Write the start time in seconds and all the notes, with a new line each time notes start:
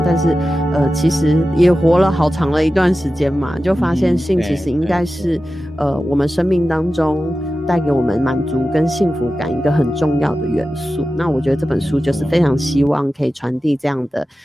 Already playing: D#2 D#3 C#4 A4 F#5
2.74 D#2 D#3 D#4, tam-tam
4.92 F#4
5.96 F5
11.05 C#4